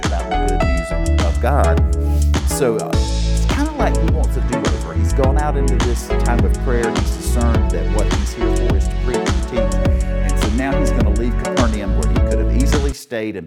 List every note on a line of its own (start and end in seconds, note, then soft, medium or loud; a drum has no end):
0.04 kick loud
0.04 snare medium
0.04 clap loud
0.19 0.33 F#3 medium
0.19 0.33 E4 medium
0.19 0.33 A4 medium
0.19 closed hi-hat soft
0.31 0.78 E1 loud
0.31 0.80 E3 medium
0.31 0.80 D4 medium
0.31 0.80 G#4 medium
0.31 0.62 F#5 loud
0.48 closed hi-hat medium
0.60 2.30 E5 loud
0.60 kick loud
0.77 closed hi-hat soft
0.91 1.03 E1 loud
0.91 1.36 E3 medium
0.91 1.36 D4 medium
0.91 1.36 E4 medium
1.06 2.50 D2 loud
1.06 closed hi-hat medium
1.20 kick loud
1.20 snare medium
1.20 clap loud
1.35 closed hi-hat medium
1.64 2.17 E3 loud
1.64 2.17 D4 medium
1.64 2.17 G#4 loud
1.64 closed hi-hat medium
1.77 kick loud
1.93 closed hi-hat medium
2.22 closed hi-hat medium
2.35 kick loud
2.35 snare medium
2.35 clap loud
2.50 2.92 E3 loud
2.50 2.93 D4 loud
2.50 2.93 G#4 loud
2.50 closed hi-hat soft
2.79 closed hi-hat medium
2.93 3.59 A1 loud
2.93 5.21 C#3 medium
2.93 3.46 E3 medium
2.93 7.51 E3 medium
2.93 5.21 A3 medium
2.93 3.46 C#4 medium
2.93 5.21 E4 medium
2.93 3.46 A4 loud
2.93 kick loud
2.93 crash medium
3.08 closed hi-hat soft
3.37 closed hi-hat medium
3.50 kick loud
3.50 snare medium
3.50 clap loud
3.66 closed hi-hat medium
3.79 4.46 A1 loud
3.79 4.24 E3 medium
3.79 4.24 C#4 medium
3.79 4.25 A4 loud
3.95 closed hi-hat medium
4.08 kick loud
4.24 closed hi-hat medium
4.52 4.96 E3 loud
4.52 4.96 C#4 medium
4.52 4.96 A4 loud
4.52 closed hi-hat medium
4.66 4.78 A1 loud
4.66 kick loud
4.66 snare medium
4.66 clap loud
4.81 closed hi-hat soft
4.95 5.07 E2 medium
5.10 5.20 A1 medium
5.10 closed hi-hat medium
5.23 5.90 G#1 loud
5.23 5.77 F#3 medium
5.23 7.52 G#3 medium
5.23 7.52 B3 medium
5.23 5.77 E4 medium
5.23 12.12 F#4 medium
5.23 5.77 G#4 loud
5.23 kick loud
5.39 closed hi-hat soft
5.68 closed hi-hat medium
5.81 kick loud
5.81 snare medium
5.81 clap loud
5.97 closed hi-hat medium
6.10 6.77 G#1 loud
6.10 6.55 F#3 medium
6.10 6.55 E4 medium
6.10 6.55 G#4 loud
6.26 closed hi-hat medium
6.39 kick loud
6.54 closed hi-hat medium
6.83 7.26 F#3 medium
6.83 7.26 E4 medium
6.83 7.27 G#4 medium
6.83 closed hi-hat medium
6.97 7.09 G#1 loud
6.97 kick loud
6.97 snare medium
6.97 clap loud
7.12 closed hi-hat soft
7.26 7.37 B1 medium
7.41 7.51 C#2 medium
7.41 closed hi-hat medium
7.54 8.21 F#1 loud
7.54 9.54 E3 medium
7.54 8.08 F#3 medium
7.54 12.92 A3 medium
7.54 8.08 E4 medium
7.54 8.08 A4 loud
7.54 12.12 C#5 medium
7.54 kick loud
7.70 closed hi-hat medium
7.99 closed hi-hat medium
8.12 kick loud
8.12 snare medium
8.12 clap loud
8.27 closed hi-hat medium
8.41 9.08 F#1 medium
8.41 8.86 F#3 loud
8.41 8.86 E4 medium
8.41 8.86 F#4 loud
8.56 closed hi-hat medium
8.70 kick loud
8.85 closed hi-hat medium
9.14 9.55 F#3 loud
9.14 9.56 E4 medium
9.14 9.56 A4 loud
9.14 closed hi-hat medium
9.28 9.39 F#1 loud
9.28 kick loud
9.28 snare medium
9.28 clap loud
9.43 closed hi-hat soft
9.56 9.68 F#1 medium
9.56 12.13 D3 medium
9.56 10.49 F#3 loud
9.56 10.49 D4 medium
9.56 10.49 C#5 loud
9.72 9.82 F#1 medium
9.72 closed hi-hat medium
9.85 10.52 F#1 loud
9.85 kick loud
10.01 closed hi-hat soft
10.29 closed hi-hat medium
10.43 kick loud
10.43 snare medium
10.43 clap loud
10.58 closed hi-hat medium
10.71 11.38 F#1 loud
10.71 11.17 F#3 medium
10.71 11.17 D4 medium
10.71 11.17 C#5 loud
10.87 closed hi-hat medium
11.00 kick loud
11.16 closed hi-hat medium
11.44 11.88 F#3 medium
11.44 11.88 D4 medium
11.44 11.88 C#5 medium
11.44 closed hi-hat medium
11.58 11.70 F#1 loud
11.58 kick loud
11.58 snare medium
11.58 clap loud
11.74 closed hi-hat soft
11.87 11.99 A1 medium
12.02 12.13 G#1 medium
12.02 closed hi-hat medium
12.16 12.83 A1 loud
12.16 12.92 C#3 medium
12.16 12.92 E3 medium
12.16 12.69 A3 medium
12.16 12.92 E4 medium
12.16 12.69 E4 medium
12.16 12.69 C#5 loud
12.16 kick loud
12.31 closed hi-hat soft
12.60 closed hi-hat medium
12.74 kick loud
12.74 snare medium
12.74 clap loud
12.89 closed hi-hat medium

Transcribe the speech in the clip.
about the good news of, of God. So uh, it's kind of like he wants a do over. He's gone out into this time of prayer. He's discerned that what he's here for is to preach and to teach. And so now he's going to leave Capernaum, where he could have easily stayed and